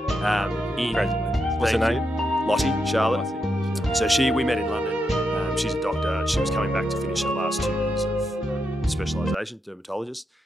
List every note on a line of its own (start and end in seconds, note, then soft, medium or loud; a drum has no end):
0.00 1.33 D#3 medium
0.00 1.75 D#4 medium
0.00 1.35 F4 medium
0.00 2.18 G4 medium
0.08 0.71 A#1 medium
0.08 0.51 A#4 medium
0.08 0.89 D#5 medium
0.08 kick medium
0.08 snare medium
0.08 closed hi-hat medium
0.50 0.93 A#4 medium
0.50 closed hi-hat soft
0.92 1.34 A#1 medium
0.92 1.79 A#4 medium
0.92 1.35 F5 medium
0.92 closed hi-hat soft
1.34 2.28 D#2 medium
1.34 3.83 D#3 medium
1.34 3.44 D#4 medium
1.34 2.19 G5 medium
1.34 kick medium
1.34 closed hi-hat medium
1.75 3.79 C4 medium
1.75 closed hi-hat medium
2.17 3.80 G4 medium
2.17 2.57 A#5 medium
2.17 closed hi-hat soft
2.58 3.22 G2 medium
2.58 3.00 A#4 medium
2.58 3.86 G5 loud
2.58 kick medium
2.58 snare medium
2.58 closed hi-hat medium
3.01 3.43 A#4 medium
3.01 closed hi-hat medium
3.42 3.84 G2 medium
3.42 3.82 G4 loud
3.42 3.80 A#4 medium
3.42 closed hi-hat medium
3.83 4.79 D#2 loud
3.83 6.34 D#3 medium
3.83 6.30 A#4 loud
3.83 5.12 F5 loud
3.83 kick medium
3.83 closed hi-hat medium
4.25 6.29 D#4 medium
4.25 closed hi-hat soft
4.67 6.29 G4 medium
4.67 closed hi-hat medium
5.08 5.72 A#1 medium
5.08 5.50 A#4 medium
5.08 kick medium
5.08 snare medium
5.08 closed hi-hat medium
5.12 5.90 D#5 medium
5.50 5.92 A#4 medium
5.50 closed hi-hat soft
5.92 6.33 D#2 medium
5.92 6.29 A#4 medium
5.92 6.37 D#5 medium
5.92 closed hi-hat soft
6.33 7.28 C#2 medium
6.33 6.76 C#3 medium
6.33 6.73 F3 medium
6.33 7.16 G#3 medium
6.33 7.57 F4 medium
6.33 7.18 A#4 loud
6.33 kick medium
6.33 closed hi-hat medium
6.37 8.02 G#4 medium
6.37 7.21 C#5 medium
6.75 8.79 F3 medium
6.75 closed hi-hat soft
7.16 8.84 G#3 medium
7.16 8.44 G#4 loud
7.16 closed hi-hat soft
7.22 7.59 C#5 medium
7.59 8.22 G#1 medium
7.59 8.40 F4 medium
7.59 kick medium
7.59 snare medium
7.59 closed hi-hat medium
7.63 8.51 C5 medium
8.01 closed hi-hat soft
8.41 8.84 C#2 medium
8.41 8.79 F4 medium
8.41 8.86 G4 medium
8.41 closed hi-hat soft
8.82 9.34 D#2 medium
8.82 9.34 D#3 medium
8.82 9.34 G3 medium
8.82 9.34 A#3 medium
8.82 9.34 F4 medium
8.82 9.34 G4 medium
8.82 kick medium
8.82 closed hi-hat medium
9.24 9.34 A#3 medium
9.24 9.34 C5 medium
9.24 closed hi-hat soft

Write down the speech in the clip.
Um, Beautiful. in- Congratulations. What's her name? you. Lottie Charlotte. Lottie? Yeah, Charlotte. So she, we met in London. Um, she's a doctor. She was coming back to finish her last two years of um, specialisation, dermatologist.